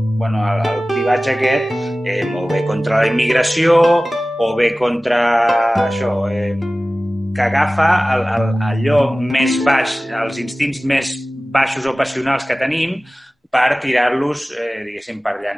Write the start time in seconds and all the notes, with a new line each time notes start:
Already playing: A2 B4
0.65 A4
0.89 G4
1.43 G4
1.70 B2 A4
2.22 C#3 F4
2.49 D3 A4
3.04 A4
3.30 B4
3.84 C5
4.05 C5
4.12 D5
5.49 C5
5.75 G2 B4
6.62 F4
8.37 A2
8.98 B2
9.30 C3
9.40 C4
9.50 E4
9.60 A4
9.69 E5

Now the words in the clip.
bueno, el, el clivatge aquest, eh, o bé contra la immigració, o bé contra això, eh, que agafa el, el, allò més baix, els instints més baixos o passionals que tenim, per tirar-los, eh, diguéssim, per,